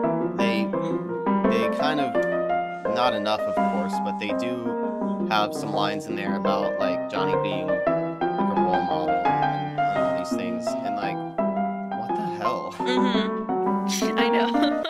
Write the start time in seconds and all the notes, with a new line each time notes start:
0.03 E3 E5
0.21 F3
0.39 G3 D5
0.73 E3 C5
0.91 F3
1.09 A#4
1.26 G3
1.44 A3 C5
1.62 D5
1.79 C4 E5
1.98 F5
2.15 F3 D5
2.32 D#5
2.49 F5
2.85 G#3 C5
3.03 D5
3.38 D#5
3.57 G3 F5
3.93 G#5
4.29 C4 D#5
4.65 A#3
4.83 G#3
5.01 G3
5.20 F3
5.38 D#3
5.55 D3
5.73 D#3
6.09 F3
6.27 G3
6.45 D#3 C5
6.62 D5
6.80 C3 D#5
7.16 D3 A#4
7.33 C5
7.51 D#3
7.68 D5
7.87 E3 E5
8.21 F3 G5
8.38 G3
8.57 F3 G#5
8.73 G5
8.91 D#3
9.08 F5
9.25 D3 G#5
9.42 G5
9.78 F5
9.96 C3 D#5
10.31 A#2
10.67 C3 E5
10.85 F5
11.02 E3 G5
11.38 G3 E5
11.56 F5
11.91 G5
12.09 F3 G#5
12.45 C6
12.80 F#3 A5
12.97 G3
13.14 A3
13.49 F#3 F#5
13.66 G3
14.02 A3
14.18 A#3 G5
14.54 D4 F5
14.71 D#5